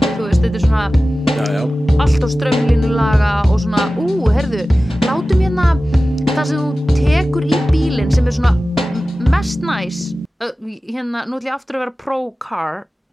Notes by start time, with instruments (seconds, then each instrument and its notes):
Already playing: tine electric piano D2 F3
0.02 tine electric piano D2, snare, closed hi-hat
0.32 fingered electric bass B1, tine electric piano F3, kick, closed hi-hat
0.63 fingered electric bass D2, tine electric piano D3, kick, closed hi-hat
0.93 tine electric piano C4, kick, closed hi-hat
1.27 tine electric piano D3, snare, closed hi-hat
1.45 closed hi-hat
1.58 closed hi-hat
1.89 fingered electric bass C2, tine electric piano D3, kick, closed hi-hat
2.07 kick
2.20 closed hi-hat
2.52 tine electric piano D3, snare, closed hi-hat
2.69 kick
2.82 tine electric piano C4, closed hi-hat
3.01 fingered electric bass C#2
3.13 fingered electric bass D2, tine electric piano D2, kick, closed hi-hat
3.44 fingered electric bass B1, tine electric piano F3, kick, closed hi-hat
3.75 tine electric piano D2, snare, closed hi-hat
4.08 closed hi-hat
4.26 fingered electric bass D2, kick, closed hi-hat
4.38 tine electric piano D2, closed hi-hat
4.58 closed hi-hat
4.70 fingered electric bass B1, kick, closed hi-hat
4.89 snare
5.01 tine electric piano D2, snare, closed hi-hat
5.32 fingered electric bass B1, tine electric piano F3, kick, closed hi-hat
5.63 fingered electric bass D2, tine electric piano D3, kick, closed hi-hat
5.93 tine electric piano C4, kick, closed hi-hat
6.26 tine electric piano D3, snare, closed hi-hat
6.45 closed hi-hat
6.58 closed hi-hat
6.76 closed hi-hat
6.89 fingered electric bass C2, tine electric piano D3, kick, closed hi-hat
7.07 kick, closed hi-hat
7.20 closed hi-hat
7.52 tine electric piano D3, snare, closed hi-hat
7.69 kick
7.82 tine electric piano C4, closed hi-hat
8.01 fingered electric bass C#2
8.13 fingered electric bass D2, tine electric piano D2, kick, closed hi-hat
8.44 fingered electric bass B1, tine electric piano F3, kick, closed hi-hat
8.76 tine electric piano D2, snare, closed hi-hat
8.95 closed hi-hat
9.08 closed hi-hat
9.26 fingered electric bass D2, kick, closed hi-hat
9.38 tine electric piano D2
10.02 tine electric piano D2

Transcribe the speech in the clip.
þú veist, þetta er svona Já, já, allt á strömlínu laga og svona, ú, herðu, látum hérna það sem þú tekur í bílinn sem er svona mest næs hérna, nú ætlum ég aftur að vera pro-car